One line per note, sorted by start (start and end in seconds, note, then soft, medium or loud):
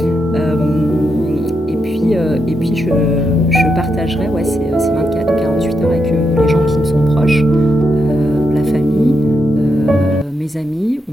0.00 2.88 E2 soft
0.00 0.20 B2 soft
0.00 0.48 E3 soft
0.00 2.91 A4 medium
0.31 0.77 A3 soft
0.59 1.05 D4 soft
0.89 1.34 F#4 soft
1.17 1.62 E4 soft
1.44 1.90 F#4 soft
1.73 2.19 A3 soft
2.01 2.49 E3 soft
2.31 2.80 B2 soft
2.60 2.93 E3 soft
2.91 6.34 A1 soft
2.91 3.56 C#5 medium
3.25 3.75 E2 soft
3.55 4.05 E3 soft
3.55 4.73 F#5 medium
3.87 4.34 A3 soft
4.18 4.63 C#4 soft
4.45 4.91 G#4 soft
4.73 5.19 E4 soft
4.73 5.29 E5 soft
5.01 5.45 G#4 soft
5.28 5.72 A3 soft
5.28 5.83 C#5 medium
5.55 6.00 E3 soft
5.83 6.27 E2 soft
5.83 6.38 B4 soft
6.10 6.38 E3 soft
6.37 9.85 D2 soft
6.37 9.88 A4 medium
6.66 7.11 A2 soft
6.93 7.40 D3 soft
7.22 7.68 A3 soft
7.51 7.97 E4 soft
7.81 8.26 F#4 soft
8.09 8.55 D4 soft
8.37 8.83 F#4 soft
8.66 9.13 A3 soft
8.96 9.44 D3 soft
9.24 9.75 A2 soft
9.56 9.89 D3 soft
9.88 10.22 F#2 soft
9.88 10.22 C#5 medium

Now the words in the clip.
Et puis, et puis je, je partagerai ouais, ces, ces, 24 ou 48 heures avec les gens qui me sont proches, la famille, mes amis.